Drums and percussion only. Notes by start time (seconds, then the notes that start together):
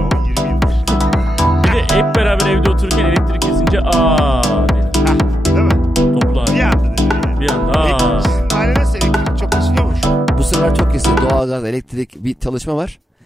0.11 kick
0.37 closed hi-hat
0.62 kick
0.88 closed hi-hat
1.00 closed hi-hat
1.13 kick
1.38 closed hi-hat
1.64 kick
1.89 closed hi-hat
2.15 kick
2.40 closed hi-hat
2.65 kick
2.91 closed hi-hat
3.16 kick
3.42 closed hi-hat
3.67 kick
3.93 closed hi-hat
4.18 kick
4.43 closed hi-hat
4.69 kick
4.94 closed hi-hat
5.07 closed hi-hat
5.20 kick
5.45 closed hi-hat
5.70 kick
5.96 closed hi-hat
6.21 kick
6.47 closed hi-hat
6.72 kick
6.98 closed hi-hat
7.11 cross-stick
7.23 kick
7.48 cross-stick, closed hi-hat
7.74 kick
7.99 closed hi-hat
8.25 kick
8.50 closed hi-hat
8.76 kick
9.01 closed hi-hat
9.14 cross-stick, closed hi-hat
9.26 kick
9.52 cross-stick, closed hi-hat
9.77 kick
10.03 closed hi-hat
10.28 kick
10.54 closed hi-hat
10.79 kick
11.04 closed hi-hat
11.17 cross-stick
11.30 kick